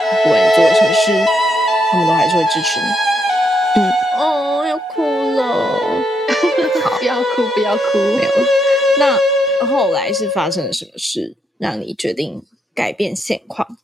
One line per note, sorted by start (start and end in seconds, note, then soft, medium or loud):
0.03 1.23 A4 medium
0.03 1.25 E5 medium
1.26 1.68 B5 medium
1.67 2.50 A5 medium
2.49 3.28 G#5 medium
3.29 4.53 F#5 medium
4.95 5.36 A4 medium
5.38 5.84 B4 medium
5.83 6.30 A4 medium
6.28 6.53 D5 medium
6.53 6.78 C5 medium
6.77 7.78 B4 medium
7.76 10.21 C#5 medium